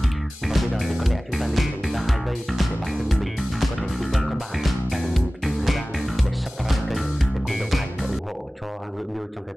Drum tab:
HH |x-o-x-o-x-o-x-o-|x-o-x-o-x-o-x-o-|x-o-x-o-x-o-x-o-|x-o-x-o-x-o-x-o-|
CP |----x-------x---|----x-------x---|----x-------x---|----x-------x---|
SD |----o-------o---|----o------oo---|----o-------o---|----o-------o---|
BD |o---o---o---o---|o---o---o---o---|o---o---o---o---|o---o---o---o---|